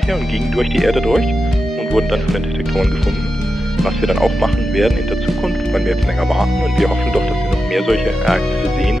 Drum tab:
CC |x---------------|----------------|----------------|
RD |--x-x-x-x-x-x-x-|x-x-x-x-x-x-x-x-|x-x-x-x-x-x-x-x-|
SD |--o-o-------o---|--o-o-------o---|--o-o-------o---|
BD |o-------o------o|o-------o-o-----|o-------o------o|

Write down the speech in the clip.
her und gingen durch die Erde durch und wurden dann von den Detektoren gefunden. Was wir dann auch machen werden in der Zukunft, wenn wir jetzt länger warten und wir hoffen doch, dass wir noch mehr solche Ereignisse sehen